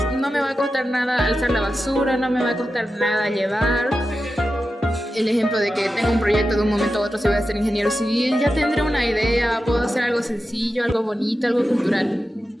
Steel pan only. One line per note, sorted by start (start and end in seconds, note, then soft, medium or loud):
0.00 0.19 D#5 medium
0.58 0.70 C#5 medium
1.19 1.30 D#5 medium
1.49 1.61 C#5 loud
1.96 2.17 B4 medium
2.40 2.62 D#5 medium
3.01 3.12 B4 medium
3.61 3.73 D#5 medium
3.92 4.03 G#5 loud
4.38 4.59 F5 medium
4.83 5.04 F5 medium
5.43 5.54 D#5 medium
6.04 6.15 F5 medium
6.34 6.45 D#5 loud
6.80 7.02 C#5 medium
7.25 7.46 F5 medium
7.85 7.97 C#5 medium
8.32 8.42 D#5 medium
8.62 8.72 F5 medium